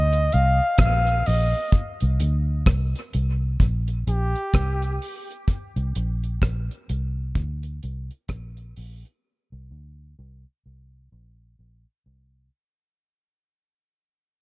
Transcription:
Already playing: D2 D#5
0.13 closed hi-hat
0.32 C2 F5, closed hi-hat
0.78 A#1 F5, kick, cross-stick, closed hi-hat
1.07 closed hi-hat
1.26 A#1 D#5, open hi-hat
1.72 kick, closed hi-hat
2.00 C2, closed hi-hat
2.20 D2, closed hi-hat
2.66 C2, kick, cross-stick, closed hi-hat
2.95 closed hi-hat
3.13 C2, closed hi-hat
3.60 A#1, kick, closed hi-hat
3.88 closed hi-hat
4.07 A#1 G4, closed hi-hat
4.35 closed hi-hat
4.54 C2, kick, cross-stick, closed hi-hat
4.82 closed hi-hat
5.02 open hi-hat
5.31 closed hi-hat
5.48 kick, closed hi-hat
5.76 C2, closed hi-hat
5.95 A#1, closed hi-hat
6.23 closed hi-hat
6.42 A#1, kick, cross-stick, closed hi-hat
6.71 closed hi-hat
6.89 C2, closed hi-hat
7.35 D2, kick, closed hi-hat
7.63 closed hi-hat
7.83 C2, closed hi-hat
8.11 closed hi-hat
8.28 A#1, kick, cross-stick, closed hi-hat
8.57 closed hi-hat
8.76 A#1, open hi-hat
9.05 closed hi-hat
9.52 C2
9.71 D2
10.19 C2
10.66 C2
11.12 A#1
11.59 A#1
12.06 C2

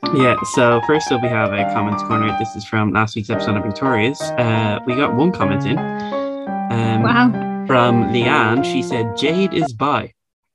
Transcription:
0.02 A#2 G#3 D4 D6
0.20 D#6
0.37 C6
0.54 A#5
0.71 G#5
0.83 A#5
0.94 G#5
1.07 G5
1.23 D#5
1.40 D5
1.58 D#3 G3 D4 F5
1.75 A#5
1.92 D6
2.10 D#3 G3 D4 D#6
2.28 G5
3.32 D#3 G3 D4 D#4 G4 A#4 D#5
3.85 A#4 D#5 G5 A#5
4.20 D#3 D#4 D#5
4.54 A#3 A#4 A#5
4.89 D#4 D#5 D#6
5.06 A#3 A#4 A#5
5.40 C#3 C#4 C#5
5.77 G#3 G#4 G#5
6.11 C#4 C#5 C#6
6.46 G3 G4 G5
6.82 G3 G4 G5
7.00 C3 C4 C5
7.33 G3 G4 G5
7.69 C4 C5 C6
7.86 G3 G4 G5
8.21 A#2 A#3 A#4
8.56 F3 F4 F5
8.90 A#3 A#4 A#5
9.25 E3 E4 E5
9.61 F3 F4 F5

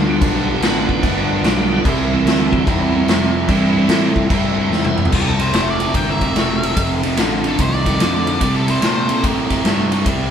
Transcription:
Already playing: D2 G2 D3 G3 B3 D4
0.08 D3 G3 B3 F4
0.21 B1 G2 D3 G3 B3 D4, kick, crash
0.32 F#4
0.37 G4
0.60 A1 B3, snare, crash
0.65 D4
0.88 D3 G3 B3, kick
1.02 G1 G2 D3 G3 B3 D4, kick, crash
1.43 B1, snare, crash
1.73 F4
1.84 C2 C3 G3 C4 E4 G4, kick, crash
1.97 A4 A#4
2.12 E3 G3 C4
2.25 D2, snare, crash
2.53 G4, kick
2.66 E2 C3 G3 C4 D#4 E4, kick, crash
2.82 C4
2.95 C4
3.08 F2, snare, crash
3.47 G2 C3 E3 G3 C4 E4, kick, crash
3.89 A2, snare, crash
4.16 kick
4.29 G2 C3 G3 C4 E4 F#5, kick, crash
4.34 G5
4.48 D#5
4.60 G5
4.71 E2 D#5, snare
4.85 C5 E5, high tom
4.98 mid tom
5.05 floor tom
5.11 C2 C3 G3 C4 E4 G4 C5, kick, crash
5.15 G4
5.28 A4
5.39 C3 G3 C5, ride
5.53 F1 C3 A3, snare, ride
5.71 D5
5.80 C3 A3, ride
5.94 G1 C3 A#3 G5, kick, ride
6.11 E5
6.21 C3 A#3, kick, ride
6.35 E1 C3 A3, snare, ride
6.63 C3 A3, ride
6.76 F1 F2 C3 C4 F4 A4 C5, kick, ride
7.03 F2 C3, ride
7.17 A1 F2 D3, snare, ride
7.44 F2 D3 A4, ride
7.59 C2 F2 D#3 C5, kick, ride
7.74 D5
7.86 F2 D#3, kick, ride
7.99 F2 D3, snare, ride
8.27 F2 D3, ride
8.41 C3 G3 C4 E4 G4 C5, kick, ride
8.56 A4
8.68 C3 G3 C5, ride
8.82 A#2 C3 A3 C5, snare, ride
9.09 C3 A3, ride
9.24 A2 C3 A#3, kick, ride
9.50 C3 A#3, kick, ride
9.64 G2 C3 A3, snare, ride
9.92 C3 A3, ride
10.06 C2 C3 G3, kick, ride

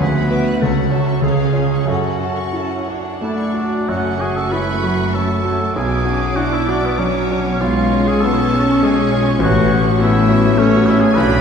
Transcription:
Already playing: F#5
0.00 D2 B3 F#4 B4 F#5
0.18 B5
0.28 F#4 B4 E5
0.32 D6
0.47 F#6
0.57 C#2 C#4 A4 F#5
0.62 C#2 C#5
0.76 F#5
0.89 F#4 C#5 E5
0.93 A5
1.08 C#6
1.22 C#2 G#4 C#5 F5
1.40 F5
1.52 F4 C#5 G#5
1.74 C#6
1.85 F#2 F#4 A4 C#5 F#5
1.90 F#5
2.06 F#5
2.20 F#4 A5
2.38 C#6
2.53 C#4 E4 A5
2.72 F#5
2.87 D4 F#4 C#5
3.04 F#5
3.21 A3 D4 E4 D5 A5
3.38 C#6
3.54 F#4 A5
3.72 F#5
3.88 F#1 F#2 F#3 A3 C#4 F#4 F#5 C#6
4.05 A3
4.20 C#4 F#4 G#4 G#5
4.37 F#4 A4 A5
4.51 G#3 C#4 E4 B4 B5
4.68 A3
4.83 F#3 F#4
4.98 A3
5.14 F#3 A3 C#4 A4 A5
5.29 F#4
5.44 C#4 F#4
5.60 A3
5.75 B1 F#3 B3 G#4 G#5 D6
5.90 B3
6.05 C#4 D4 F#4
6.21 F#4
6.36 D4 E4 F#4 F#5
6.53 B3 E4 E5
6.68 F#3 D4 F#4 D5
6.84 B3 B4
6.98 F#3 C#4 D4 C#5
7.16 F#4
7.31 D4 F#4
7.45 B3
7.60 B1 G#3 B3 F4 F5 C#6
7.76 C#4
7.91 C#4 F4
8.06 G#4 G#5
8.21 B3 F4 A4 A5
8.38 C#4
8.53 B3 C#4
8.67 C#4
8.83 G#3 F4 G#4 G#5
8.98 G#4
9.12 C#4 F4
9.27 C#4
9.39 A1 F#3 A3 B3
9.43 F#4 F#5
9.56 A3
9.70 A3 C#4
9.86 F#4
10.00 B3 C#4 E4 E5
10.15 A3
10.29 F#3 C#4
10.45 A3
10.57 A3 C#4 C#5
10.74 F#4
10.86 C#4 E4 E5
11.00 A3 G#4 G#5
11.15 B1 D4 B4 B5

